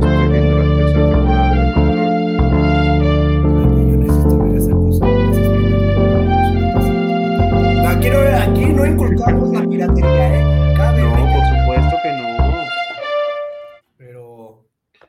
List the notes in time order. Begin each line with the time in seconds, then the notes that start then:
0.01 D2 F3 A3 D4 A4 C5
0.31 D5
0.95 F3 A3 D4 A4
1.14 C2
1.26 G5
1.56 F5
1.76 D2 F3 A3 D4 A4
2.39 C2
2.51 D2 F3 A3 D4 A4 F5
3.02 D5
3.44 F3 A3 D4 A4
3.64 C2
4.09 D2
4.24 F3 A3 D4 A4
4.40 G1
4.71 F1
5.01 G1 F3 A3 B3 G4 B4
5.33 D5
5.96 F3 A3 B3 G4
6.14 F1
6.27 G5
6.58 F5
6.74 G1 F3 A3 B3 G4
7.38 F1
7.50 G1 F3 A3 B3 G4 F5
8.01 D5
8.46 F3 A3 B3 G4
8.63 F1
9.26 G1 F3 A3 B3 G4
9.89 C2
10.02 D2 C5
10.31 D5
11.14 C2
11.26 G5
11.56 F5
11.76 D2
12.39 C2
12.52 F5
13.02 D5